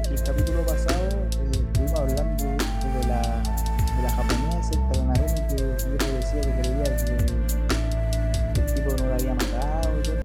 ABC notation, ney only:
X:1
M:4/4
L:1/8
Q:"Swing 16ths" 1/4=141
K:Am
V:1 name="Ney"
c6- c z | e3 f g4 | a6- a z | e2 c2 e4 |
d2 c2 e4 | d2 c2 c4 |]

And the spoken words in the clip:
que el capítulo pasado eh, estuvimos hablando de esto de la, de la japonesa, esta la Narumi, que, que yo te decía que creía que, que el tipo no la había matado y todo el